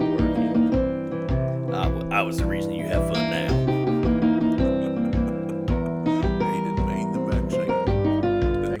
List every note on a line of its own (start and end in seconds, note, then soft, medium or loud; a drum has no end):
0.00 0.73 E3 medium
0.00 0.17 A#3 soft
0.00 0.18 D#4 medium
0.00 0.19 G4 medium
0.18 1.27 G2 medium
0.18 0.34 A#3 medium
0.18 0.36 D#4 medium
0.18 kick medium
0.35 0.53 A#3 medium
0.35 0.54 D#4 medium
0.54 0.71 A#3 medium
0.54 0.74 D#4 medium
0.72 1.11 E3 medium
0.72 2.38 C4 medium
0.72 kick medium
1.11 1.29 E3 soft
1.29 1.84 C3 medium
1.29 1.67 E3 soft
1.29 kick medium
1.68 1.84 E3 soft
1.83 2.95 E3 medium
1.83 kick medium
2.38 3.47 G2 medium
2.38 kick medium
2.79 3.49 E4 soft
2.93 3.51 E3 medium
2.93 3.14 G3 soft
2.93 kick medium
3.14 3.50 A#3 soft
3.34 3.48 C4 soft
3.48 4.04 C3 medium
3.48 3.66 D#4 medium
3.48 3.66 G4 loud
3.48 kick medium
3.67 3.85 D#4 medium
3.67 3.85 G4 medium
3.86 4.05 A#3 soft
3.86 4.04 D#4 medium
3.86 4.04 G4 medium
4.03 5.12 E3 medium
4.03 4.21 A#3 medium
4.03 4.21 D#4 medium
4.03 kick medium
4.22 4.39 A#3 medium
4.22 4.40 D#4 medium
4.40 4.58 A#3 medium
4.40 4.59 D#4 medium
4.57 5.65 G2 medium
4.57 5.69 C4 loud
4.57 kick medium
4.96 5.13 A#3 soft
5.13 5.66 E3 medium
5.13 5.66 A#3 soft
5.13 kick medium
5.68 6.76 E2 medium
5.68 6.39 A#4 medium
5.68 kick medium
6.06 6.23 D#4 loud
6.23 8.26 G3 medium
6.23 6.41 G4 medium
6.23 kick medium
6.40 7.50 A#4 medium
6.77 7.31 E2 medium
6.77 kick medium
7.14 7.85 C4 soft
7.32 7.67 E2 medium
7.32 kick medium
7.53 7.68 C5 medium
7.68 7.86 F2 medium
7.68 7.87 A#4 medium
7.86 8.75 G1 loud
7.86 8.76 G2 medium
7.86 8.05 G4 loud
7.86 kick medium
8.04 8.22 D#4 medium
8.23 8.76 B3 soft
8.23 8.76 F4 loud
8.42 8.76 D3 medium
8.42 kick medium